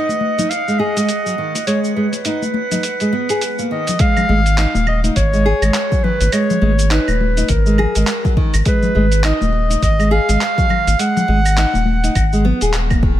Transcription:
Already playing: clarinet D#5, synth texture F#5
0.09 high conga, cabasa
0.21 high conga
0.38 nylon-string guitar D#4, closed hi-hat, high conga, low conga, cabasa
0.50 clarinet F5, closed hi-hat, cabasa
0.68 nylon-string guitar G#3, cabasa
0.79 nylon-string guitar G#4, clarinet D#5, muted conga
0.97 nylon-string guitar G#3, closed hi-hat, cabasa
1.09 closed hi-hat, cabasa
1.26 nylon-string guitar F#3, cabasa
1.38 nylon-string guitar D#3
1.55 closed hi-hat, muted conga, cabasa
1.67 nylon-string guitar G#3, clarinet C#5, closed hi-hat, cabasa
1.84 cabasa
1.95 nylon-string guitar G#3, clarinet B4
2.13 closed hi-hat, muted conga, cabasa
2.25 nylon-string guitar D#4, closed hi-hat, muted conga, cabasa
2.42 high conga, cabasa
2.54 muted conga, high conga
2.71 nylon-string guitar D#4, closed hi-hat, high conga, low conga, cabasa
2.83 closed hi-hat, cabasa
3.00 nylon-string guitar G#3, closed hi-hat, cabasa
3.13 nylon-string guitar B3, muted conga
3.29 nylon-string guitar G#4, closed hi-hat, cabasa
3.41 closed hi-hat, cabasa
3.59 nylon-string guitar A#3, muted conga, cabasa
3.71 nylon-string guitar D#3, clarinet D#5
3.87 closed hi-hat, low conga, cabasa
3.99 nylon-string guitar G#3, clarinet F5, kick, closed hi-hat, cabasa
4.17 low conga, cabasa, claves
4.29 analog synth bass G#1, nylon-string guitar G#3, muted conga, high conga
4.46 closed hi-hat, cabasa
4.58 nylon-string guitar D#4, clap, closed hi-hat, cabasa
4.75 analog synth bass D#1, high conga, cabasa
4.87 clarinet D#5, high conga, claves
5.04 nylon-string guitar D#4, closed hi-hat, high conga, cabasa
5.16 analog synth bass G#1, clarinet C#5, kick, closed hi-hat, cabasa
5.33 nylon-string guitar G#3, cabasa
5.46 nylon-string guitar G#4
5.62 analog synth bass G#1, nylon-string guitar G#3, closed hi-hat, cabasa, claves
5.74 clap, closed hi-hat, cabasa
5.92 nylon-string guitar F#3, kick, cabasa
6.04 nylon-string guitar D#3, clarinet B4, low conga
6.21 analog synth bass G#1, closed hi-hat, muted conga, cabasa
6.32 nylon-string guitar G#3, clarinet C#5, closed hi-hat, cabasa, claves
6.50 low conga, cabasa
6.61 analog synth bass G#1, nylon-string guitar G#3, muted conga, high conga
6.79 closed hi-hat, cabasa
6.91 nylon-string guitar D#4, clarinet B4, clap, closed hi-hat, cabasa
7.08 analog synth bass D#1, high conga, cabasa, claves
7.21 high conga
7.37 nylon-string guitar D#4, closed hi-hat, high conga, cabasa
7.49 analog synth bass G#1, clarinet A#4, kick, closed hi-hat, cabasa
7.66 nylon-string guitar G#3, cabasa
7.78 nylon-string guitar G#4, low conga, claves
7.95 analog synth bass G#1, nylon-string guitar G#3, closed hi-hat, cabasa
8.07 clap, closed hi-hat, cabasa
8.25 nylon-string guitar F#3, kick, cabasa
8.37 nylon-string guitar D#3, kick
8.54 analog synth bass G#1, closed hi-hat, cabasa, claves
8.65 nylon-string guitar G#3, clarinet B4, kick, closed hi-hat, cabasa
8.82 low conga, cabasa
8.95 analog synth bass G#1, nylon-string guitar G#3, muted conga, high conga
9.12 closed hi-hat, cabasa
9.24 nylon-string guitar D#4, clarinet D#5, clap, closed hi-hat, cabasa, claves
9.41 analog synth bass D#1, high conga, cabasa
9.53 high conga
9.70 nylon-string guitar D#4, closed hi-hat, high conga, cabasa
9.82 analog synth bass G#1, clarinet D#5, kick, closed hi-hat, cabasa
9.99 nylon-string guitar G#3, cabasa, claves
10.11 nylon-string guitar G#4, clarinet F5
10.29 analog synth bass G#1, nylon-string guitar G#3, closed hi-hat, cabasa
10.41 clap, closed hi-hat, cabasa
10.58 nylon-string guitar F#3, kick, cabasa
10.69 nylon-string guitar D#3, low conga, claves
10.87 analog synth bass G#1, closed hi-hat, muted conga, cabasa
10.99 nylon-string guitar G#3, clarinet F#5, closed hi-hat, cabasa
11.17 low conga, cabasa
11.28 analog synth bass G#1, nylon-string guitar G#3, muted conga, high conga
11.46 closed hi-hat, cabasa, claves
11.57 nylon-string guitar D#4, clap, closed hi-hat, cabasa
11.73 analog synth bass D#1, high conga, cabasa
11.85 high conga
12.04 nylon-string guitar D#4, closed hi-hat, high conga, cabasa
12.15 analog synth bass G#1, kick, closed hi-hat, cabasa, claves
12.33 nylon-string guitar G#3, cabasa
12.45 nylon-string guitar B3, low conga
12.61 analog synth bass D#1, nylon-string guitar G#4, closed hi-hat, cabasa
12.73 clap, closed hi-hat, cabasa
12.90 nylon-string guitar A#3, kick, cabasa, claves
13.03 nylon-string guitar D#3, kick

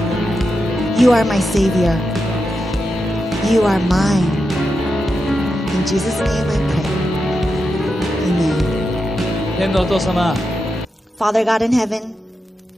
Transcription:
Already playing: overdriven electric guitar A2 A3 E4, twelve-string acoustic guitar E3
0.10 picked electric bass A1, twelve-string acoustic guitar C4, overdriven electric guitar A4
0.39 picked electric bass A1, twelve-string acoustic guitar E3, overdriven electric guitar C4, distorted electric guitar E4, kick, open hi-hat
0.68 twelve-string acoustic guitar E3, distorted electric guitar A3, overdriven electric guitar E4
0.97 picked electric bass A1, twelve-string acoustic guitar E3, distorted electric guitar C4, overdriven electric guitar A4, snare, open hi-hat
1.26 picked electric bass A1, twelve-string acoustic guitar C4, overdriven electric guitar E4
1.55 picked electric bass A1, overdriven electric guitar A2, twelve-string acoustic guitar E3, kick, open hi-hat
1.85 picked electric bass A1, twelve-string acoustic guitar E3, overdriven electric guitar A3, kick
2.14 picked electric bass A1, twelve-string acoustic guitar E3, overdriven electric guitar E4, snare, open hi-hat
2.43 picked electric bass A1, twelve-string acoustic guitar C4, overdriven electric guitar A4
2.72 picked electric bass A1, twelve-string acoustic guitar E3, overdriven electric guitar C4, distorted electric guitar E4, kick, open hi-hat
3.02 twelve-string acoustic guitar E3, distorted electric guitar A3, overdriven electric guitar E4
3.31 picked electric bass A1, twelve-string acoustic guitar E3, distorted electric guitar C4, overdriven electric guitar A4, snare, open hi-hat
3.60 picked electric bass A1, twelve-string acoustic guitar C4, overdriven electric guitar E4
3.90 picked electric bass D2, overdriven electric guitar D3, twelve-string acoustic guitar G3, kick, open hi-hat
4.06 snare
4.19 picked electric bass D2, overdriven electric guitar G3, twelve-string acoustic guitar G3, snare
4.49 picked electric bass D2, twelve-string acoustic guitar G3, overdriven electric guitar G4, snare, open hi-hat
4.78 picked electric bass D2, twelve-string acoustic guitar A3, overdriven electric guitar A4
5.08 picked electric bass D2, twelve-string acoustic guitar G3, overdriven electric guitar D4, distorted electric guitar G4, kick, open hi-hat
5.36 twelve-string acoustic guitar G3, distorted electric guitar G3, overdriven electric guitar G4
5.66 picked electric bass D2, twelve-string acoustic guitar G3, distorted electric guitar D4, overdriven electric guitar A4, snare, open hi-hat
5.95 picked electric bass D2, twelve-string acoustic guitar A3, overdriven electric guitar G4
6.24 picked electric bass D2, overdriven electric guitar D3, twelve-string acoustic guitar G3, kick, open hi-hat
6.53 picked electric bass D2, overdriven electric guitar G3, twelve-string acoustic guitar G3, kick, snare
6.82 picked electric bass D2, twelve-string acoustic guitar G3, overdriven electric guitar G4, snare, open hi-hat
7.13 picked electric bass D2, twelve-string acoustic guitar A3, overdriven electric guitar A4
7.41 picked electric bass D2, twelve-string acoustic guitar G3, overdriven electric guitar D4, distorted electric guitar G4, kick, open hi-hat
7.71 twelve-string acoustic guitar G3, distorted electric guitar G3, overdriven electric guitar G4
8.00 picked electric bass D2, twelve-string acoustic guitar G3, distorted electric guitar D4, overdriven electric guitar A4, snare, open hi-hat
8.29 picked electric bass D2, twelve-string acoustic guitar A3, overdriven electric guitar G4
8.58 picked electric bass A1, overdriven electric guitar A2, twelve-string acoustic guitar E3, kick, open hi-hat
8.87 picked electric bass A1, twelve-string acoustic guitar E3, overdriven electric guitar A3
9.17 picked electric bass A1, twelve-string acoustic guitar E3, overdriven electric guitar E4, snare, open hi-hat
9.46 picked electric bass A1, twelve-string acoustic guitar C4, overdriven electric guitar A4
9.75 picked electric bass A1, twelve-string acoustic guitar E3, overdriven electric guitar C4, distorted electric guitar E4, kick, open hi-hat
10.05 twelve-string acoustic guitar E3, distorted electric guitar A3, overdriven electric guitar E4
10.33 picked electric bass A1, twelve-string acoustic guitar E3, distorted electric guitar C4, overdriven electric guitar A4, snare, open hi-hat
10.63 picked electric bass A1, twelve-string acoustic guitar C4, overdriven electric guitar E4

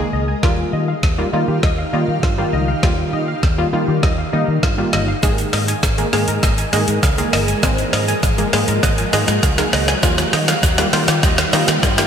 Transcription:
Already playing: analog polysynth D#3 G#3, ambient pad G#3 G#4 A#4 D#5, riser
0.00 analog polysynth A#3 G#4, synth pluck A#4
0.13 fingered electric bass C#2, synth pluck D#5
0.28 synth pluck G#5
0.43 fingered electric bass D#2, analog polysynth D#3 G3 A#3 F4, ambient pad D#3 D#4 G4 F5, synth pluck F4, kick, snare
0.73 fingered electric bass D#3, synth pluck D#5
0.88 synth pluck F5
1.03 fingered electric bass D#2, kick, snare
1.18 analog polysynth D#3 G3 A#3 F4, synth pluck G4
1.33 analog polysynth D#3 G3 A#3 F4, fingered electric bass D#3, synth pluck F4
1.48 fingered electric bass D#3, synth pluck G4
1.63 fingered electric bass D#2, synth pluck D#5, kick, snare
1.78 synth pluck F5
1.93 analog polysynth D#3 G3 A#3 F4, fingered electric bass D#3, synth pluck D#5
2.08 fingered electric bass D#3
2.23 fingered electric bass G2, synth pluck F4, kick, snare
2.38 analog polysynth D#3 G3 A#3 F4, synth pluck G4
2.53 fingered electric bass C#2, synth pluck D#5
2.68 synth pluck F5
2.83 fingered electric bass D#2, analog polysynth D#3 G3 A#3 F4, synth pluck F4, kick, snare
3.13 fingered electric bass D#3, synth pluck D#5
3.28 synth pluck F5
3.43 fingered electric bass D#2, kick, snare
3.58 analog polysynth D#3 G3 A#3 F4, synth pluck G4
3.73 analog polysynth D#3 G3 A#3 F4, fingered electric bass D#3, synth pluck F4
3.88 fingered electric bass D#3, synth pluck G4
4.03 fingered electric bass D#2, synth pluck D#5, kick, snare
4.18 synth pluck F5
4.33 analog polysynth D#3 G3 A#3 D#4, fingered electric bass D#3, synth pluck D#5
4.48 fingered electric bass D#3
4.63 fingered electric bass G2, synth pluck F4, kick, snare
4.78 analog polysynth D#3 G3 A#3 F4, synth pluck G4
4.93 fingered electric bass G1, synth pluck D#5, snare
5.08 synth pluck F5
5.23 fingered electric bass G#1, analog polysynth D#3 G#3 A#3 G#4, ambient pad G#3 G#4 A#4 D#5, synth pluck G#4, kick, snare, shaker
5.38 closed hi-hat, shaker
5.53 fingered electric bass G#2, synth pluck D#5, snare, open hi-hat
5.68 synth pluck G#5, closed hi-hat, shaker
5.83 fingered electric bass G#1, kick, snare, shaker
5.98 analog polysynth D#3 G#3 A#3 G#4, synth pluck A#4, closed hi-hat, shaker
6.13 fingered electric bass G#2, analog polysynth D#3 G#3 A#3 G#4, synth pluck G#4, snare, open hi-hat
6.28 fingered electric bass G#2, synth pluck A#4, closed hi-hat, shaker
6.43 fingered electric bass G#1, synth pluck D#5, kick, snare, shaker
6.58 synth pluck G#5, closed hi-hat, shaker
6.73 fingered electric bass G#2, analog polysynth D#3 G#3 A#3 G#4, synth pluck D#5, snare, open hi-hat, shaker
6.88 fingered electric bass G#2, closed hi-hat, shaker
7.03 fingered electric bass C#2, synth pluck G#4, kick, snare, shaker
7.18 analog polysynth D#3 G#3 A#3 G#4, synth pluck A#4, closed hi-hat, shaker
7.33 fingered electric bass G1, synth pluck D#5, snare, open hi-hat
7.48 synth pluck G#5, closed hi-hat, shaker
7.63 fingered electric bass G#1, analog polysynth D#3 G#3 A#3 C4, synth pluck G#4, kick, snare, shaker
7.78 closed hi-hat, shaker
7.93 fingered electric bass G#2, synth pluck D#5, snare, open hi-hat
8.08 synth pluck G#5, closed hi-hat, shaker
8.23 fingered electric bass G#1, kick, snare, shaker
8.38 analog polysynth D#3 G#3 A#3 G#4, synth pluck A#4, closed hi-hat, shaker
8.53 fingered electric bass G#2, analog polysynth D#3 G#3 A#3 G#4, synth pluck G#4, snare, open hi-hat
8.68 fingered electric bass G#2, synth pluck A#4, closed hi-hat, shaker
8.83 fingered electric bass G#1, synth pluck D#5, kick, snare, shaker
8.98 synth pluck G#5, closed hi-hat, shaker
9.13 fingered electric bass G#2, analog polysynth D#3 G#3 A#3 G#4, synth pluck D#5, snare, open hi-hat, shaker
9.28 fingered electric bass G#2, snare, closed hi-hat, shaker
9.43 fingered electric bass C#2, synth pluck G#4, kick, snare, shaker
9.58 analog polysynth D#3 G#3 A#3 G#4, synth pluck A#4, snare, closed hi-hat, shaker
9.73 fingered electric bass C#2, synth pluck D#5, snare, open hi-hat
9.88 synth pluck G#5, snare, closed hi-hat, shaker
10.03 fingered electric bass D#2, analog polysynth D#3 G3 A#3 F4, ambient pad D#3 D#4 G4 F5, synth pluck F4, kick, snare, shaker
10.18 snare, closed hi-hat, shaker
10.33 fingered electric bass D#3, synth pluck D#5, snare, open hi-hat
10.48 synth pluck F5, snare, closed hi-hat, shaker
10.63 fingered electric bass D#2, kick, snare, shaker
10.78 analog polysynth D#3 G3 A#3 F4, synth pluck G4, snare, closed hi-hat, shaker
10.93 analog polysynth D#3 G3 A#3 F4, fingered electric bass D#3, synth pluck F4, snare, open hi-hat
11.08 fingered electric bass D#3, synth pluck G4, snare, closed hi-hat, shaker
11.23 fingered electric bass D#2, synth pluck D#5, kick, snare, shaker
11.38 synth pluck F5, snare, closed hi-hat, shaker
11.53 analog polysynth D#3 G3 A#3 F4, fingered electric bass D#3, synth pluck D#5, snare, open hi-hat, shaker
11.68 fingered electric bass D#3, snare, closed hi-hat, shaker
11.83 fingered electric bass G2, synth pluck F4, kick, snare, shaker
11.98 analog polysynth D#3 G3 A#3 F4, synth pluck G4, snare, closed hi-hat, shaker

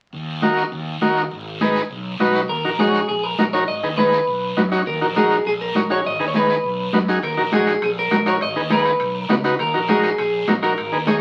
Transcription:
0.13 fretless electric bass D#2, long guiro
0.42 transistor combo organ D#4 F#4 A#4, high conga, short guiro
0.57 short guiro
0.72 fretless electric bass D#2, long guiro
1.01 fretless electric bass D#2, transistor combo organ D#4 F#4 A#4, high conga, short guiro
1.17 short guiro
1.31 fretless electric bass G#1, long guiro
1.61 transistor combo organ D#4 G#4 B4, high conga, short guiro
1.76 short guiro
1.90 fretless electric bass B1, long guiro
2.19 fretless electric bass B1, transistor combo organ D#4 F#4 B4, high conga, short guiro
2.34 short guiro
2.49 fretless electric bass D#2, clean electric guitar A#4, long guiro
2.64 fretless electric bass A#1, transistor combo organ D#4 F#4 A#4
2.79 transistor combo organ D#4 F#4 C#5, clean electric guitar G#4, high conga, short guiro
2.94 short guiro
3.08 fretless electric bass A#1, clean electric guitar G#4, long guiro
3.23 clean electric guitar A#4
3.38 fretless electric bass A#1, transistor combo organ D#4 F#4 A#4, high conga, short guiro
3.53 transistor combo organ D#4 F#4 A#4, clean electric guitar C#5, short guiro
3.68 fretless electric bass G#1, clean electric guitar D#5, long guiro
3.83 fretless electric bass D#2, transistor combo organ D#4 G#4 B4
3.98 transistor combo organ D#4 G#4 B4, clean electric guitar B4, high conga, short guiro
4.12 short guiro
4.27 fretless electric bass B1, long guiro
4.57 fretless electric bass F#2, transistor combo organ D#4 F#4 B4, high conga, short guiro
4.71 transistor combo organ D#4 F#4 C#5, short guiro
4.86 fretless electric bass D#2, clean electric guitar A#4, long guiro
5.01 fretless electric bass A#1, transistor combo organ D#4 F#4 A#4
5.16 transistor combo organ D#4 F#4 A#4, clean electric guitar G#4, high conga, short guiro
5.30 short guiro
5.45 fretless electric bass A#1, clean electric guitar G#4, long guiro
5.61 clean electric guitar A#4
5.75 fretless electric bass A#1, transistor combo organ D#4 F#4 C#5, high conga, short guiro
5.90 transistor combo organ D#4 F#4 G#4, clean electric guitar C#5, short guiro
6.04 fretless electric bass G#1, clean electric guitar D#5, long guiro
6.19 fretless electric bass D#2, transistor combo organ D#4 G#4 B4
6.28 clean electric guitar C#5
6.34 transistor combo organ D#4 G#4 B4, clean electric guitar B4, high conga, short guiro
6.49 short guiro
6.63 fretless electric bass B1, long guiro
6.93 fretless electric bass F#2, transistor combo organ D#4 F#4 B4, high conga, short guiro
7.08 transistor combo organ D#4 F#4 G#4, short guiro
7.23 fretless electric bass D#2, clean electric guitar A#4, high timbale, long guiro
7.37 fretless electric bass A#1, transistor combo organ D#4 F#4 A#4
7.52 transistor combo organ D#4 F#4 G#4, clean electric guitar G#4, high conga, high timbale, short guiro
7.67 high timbale, short guiro
7.82 fretless electric bass A#1, clean electric guitar G#4, high timbale, long guiro
7.99 clean electric guitar A#4
8.11 fretless electric bass A#1, transistor combo organ D#4 F#4 A#4, high conga, high timbale, short guiro
8.26 transistor combo organ D#4 F#4 A#4, clean electric guitar C#5, high timbale, short guiro
8.41 fretless electric bass G#1, clean electric guitar D#5, high timbale, long guiro
8.56 fretless electric bass D#2, transistor combo organ D#4 G#4 B4
8.70 transistor combo organ D#4 G#4 B4, clean electric guitar B4, high conga, high timbale, short guiro
8.85 high timbale, short guiro
9.00 fretless electric bass B1, high timbale, long guiro
9.20 clean electric guitar A#4
9.29 fretless electric bass C#2, transistor combo organ D#4 F#4 B4, high conga, high timbale, low timbale, short guiro
9.44 transistor combo organ D#4 F#4 B4, high timbale, short guiro
9.59 fretless electric bass D#2, clean electric guitar A#4, high timbale, long guiro
9.74 fretless electric bass A#1, transistor combo organ D#4 F#4 A#4
9.88 transistor combo organ D#4 F#4 A#4, clean electric guitar G#4, high conga, high timbale, short guiro
10.03 high timbale, short guiro
10.18 fretless electric bass A#1, clean electric guitar G#4, high timbale, long guiro
10.48 fretless electric bass A#1, transistor combo organ D#4 F#4 A#4, high conga, high timbale, low timbale, short guiro
10.62 transistor combo organ D#4 F#4 A#4, clean electric guitar A#4, high timbale, short guiro
10.77 fretless electric bass G#1, high timbale, long guiro
10.92 fretless electric bass D#2, transistor combo organ D#4 G#4 B4
11.07 transistor combo organ D#4 G#4 C#5, clean electric guitar G#4, high conga, high timbale, short guiro

